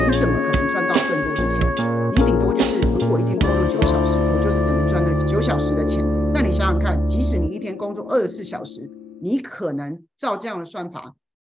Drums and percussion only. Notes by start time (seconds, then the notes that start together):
0.12 closed hi-hat
0.53 kick, closed hi-hat
0.94 snare, closed hi-hat
1.36 closed hi-hat
1.61 kick
1.77 closed hi-hat
2.17 kick, closed hi-hat
2.59 snare, closed hi-hat
2.82 kick
3.00 closed hi-hat
3.41 kick, ride
3.82 kick, ride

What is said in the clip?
你怎么可能赚到更多的钱？你顶多就是，如果一天工作九小时，我就是只能赚那九小时的钱。那你想想看，即使你一天工作二十四小时，你可能照这样的算法，